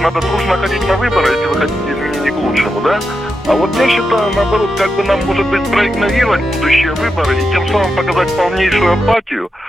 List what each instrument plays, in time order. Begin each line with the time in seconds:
Already playing: upright bass C2
0.21 tenor saxophone A#3, alto saxophone G4, kick, ride
0.38 hi-hat pedal
0.65 tenor saxophone C4, alto saxophone G#4, snare, ride
0.80 upright bass G1, tenor saxophone A#3, alto saxophone G4, kick, ride
1.10 tenor saxophone D4, alto saxophone A#4
1.25 upright bass D#2, hi-hat pedal, ride
1.53 grand piano F#3 A#3 B3 D#4, tenor saxophone G3, alto saxophone D#4, ride
1.67 upright bass G#1, tenor saxophone G#3, alto saxophone F4, kick, ride
2.13 tenor saxophone F#3, alto saxophone D#4, hi-hat pedal, ride
2.27 upright bass D#2
2.42 upright bass G#2, tenor saxophone F#3, grand piano G#3 B3 D#4 F4, alto saxophone D#4
2.57 upright bass C#2, tenor saxophone G#3, alto saxophone F4, kick, ride
2.87 tenor saxophone B3, alto saxophone G#4
3.01 snare, hi-hat pedal, ride
3.29 kick, ride
3.44 upright bass D#2, grand piano G3 C4 D4 F4, tenor saxophone G3, alto saxophone D#4, kick, ride
3.73 tenor saxophone A#3, alto saxophone F4, snare, ride
3.89 hi-hat pedal
4.18 tenor saxophone A#3, alto saxophone G4, ride
4.32 upright bass A#1, alto saxophone F4, kick, ride
4.38 tenor saxophone A#3
4.65 tenor saxophone A#3, alto saxophone G4
4.77 hi-hat pedal, ride
5.05 alto saxophone C4, kick, ride
5.11 tenor saxophone D#3
5.20 upright bass G1, alto saxophone C#4, kick, ride
5.25 tenor saxophone F3
5.65 alto saxophone A#3, hi-hat pedal, ride
5.69 tenor saxophone C#3
5.93 grand piano G3 A#3 C#4 E4, alto saxophone A#3, ride
5.97 tenor saxophone D3
6.08 upright bass C2, tenor saxophone E3, alto saxophone C4, kick, ride
6.39 tenor saxophone G3, alto saxophone E4
6.53 hi-hat pedal, ride
6.95 upright bass F2, tenor saxophone G3, alto saxophone D#4, kick, ride
7.24 tenor saxophone C4, alto saxophone G4, kick, ride
7.39 hi-hat pedal
7.67 grand piano G#3 C4 D#4 G4, tenor saxophone C4, alto saxophone G#4, ride
7.82 upright bass C2, tenor saxophone C4, alto saxophone G4, kick, ride
8.12 tenor saxophone D#4, alto saxophone A#4, ride
8.27 upright bass G#1, hi-hat pedal, ride
8.56 kick, ride
8.71 upright bass G1, grand piano B3 D4 F4 G#4, tenor saxophone B3, alto saxophone G#4, kick, ride
9.00 tenor saxophone D4, alto saxophone B4